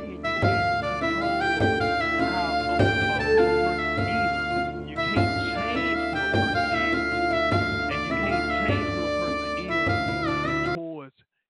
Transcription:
Already playing: D2
0.24 E4 E5
0.36 G4
0.42 D2 F4 F5, frame drum
0.82 D4 D5
1.01 E4 E5, frame drum
1.21 F4 F5
1.41 G4 G5, frame drum
1.56 A4, frame drum
1.61 G4 G5
1.80 F4 F5
2.00 E4 E5
2.19 F4 F5, frame drum
2.60 F4, frame drum
2.79 G4 G5, frame drum
3.00 G4 G5
3.15 B4 A5
3.20 A4 A5
3.38 F4 F5, frame drum
3.78 E5, frame drum
3.97 F4 F5, frame drum
4.18 frame drum
4.50 F4
4.57 frame drum
4.76 frame drum
4.96 E4 E5, frame drum
5.15 D2 F4 F5, frame drum
5.55 D4 D5
5.75 E4 E5, frame drum
5.95 F5
6.13 G4 G5, frame drum
6.33 G4 G5, frame drum
6.53 F4 F5
6.72 E4 E5
6.92 F4 F5, frame drum
7.11 F4
7.30 E4 E5, frame drum
7.51 F4 F5, frame drum
7.91 D5
8.10 E4 E5, frame drum
8.23 G4
8.29 F4 F5
8.49 E5, frame drum
8.68 D4 D5, frame drum
9.28 frame drum
9.47 frame drum
9.68 E4 E5
9.86 D2 F4 F5, frame drum
10.08 E4
10.26 D4 D5
10.45 E4 E5, frame drum
10.66 F4 F5

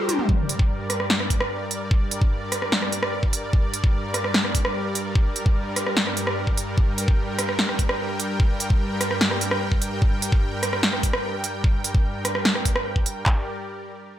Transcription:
Already playing: G3 G4 A#4 C5
0.09 closed hi-hat, mid tom
0.19 mid tom
0.29 G2 G3 A#4 D5, kick
0.49 closed hi-hat
0.59 kick
0.90 cross-stick, closed hi-hat
1.00 cross-stick
1.10 snare
1.20 cross-stick
1.30 kick, closed hi-hat
1.41 cross-stick
1.71 closed hi-hat
1.91 kick
2.11 closed hi-hat
2.22 kick
2.52 cross-stick, closed hi-hat
2.62 cross-stick
2.72 snare
2.82 cross-stick
2.92 closed hi-hat
3.03 cross-stick
3.23 kick
3.33 closed hi-hat
3.53 kick
3.74 closed hi-hat
3.84 kick
4.14 cross-stick, closed hi-hat
4.24 cross-stick
4.34 snare
4.45 cross-stick
4.55 kick, closed hi-hat
4.65 cross-stick
4.95 closed hi-hat
5.15 kick
5.36 closed hi-hat
5.46 kick
5.76 cross-stick, closed hi-hat
5.87 cross-stick
5.97 snare
6.07 cross-stick
6.17 closed hi-hat
6.27 cross-stick
6.47 kick
6.57 closed hi-hat
6.78 G5, kick
6.98 closed hi-hat
7.08 kick
7.39 cross-stick, closed hi-hat
7.49 cross-stick
7.59 snare
7.69 cross-stick
7.79 kick, closed hi-hat
7.89 cross-stick
8.20 closed hi-hat
8.40 kick
8.60 closed hi-hat
8.70 kick
9.01 cross-stick, closed hi-hat
9.11 cross-stick
9.21 snare
9.31 cross-stick
9.41 closed hi-hat
9.51 cross-stick
9.72 kick
9.82 closed hi-hat
10.02 kick
10.22 closed hi-hat
10.32 kick
10.63 cross-stick, closed hi-hat
10.73 cross-stick
10.83 snare
10.93 cross-stick
11.03 kick, closed hi-hat
11.13 cross-stick
11.44 closed hi-hat
11.64 kick
11.84 closed hi-hat
11.95 kick
12.25 cross-stick, closed hi-hat
12.35 cross-stick
12.45 snare
12.55 cross-stick
12.65 kick, closed hi-hat
12.76 cross-stick
12.96 kick
13.06 closed hi-hat
13.26 G3 G4 A#4 D5, kick, clap

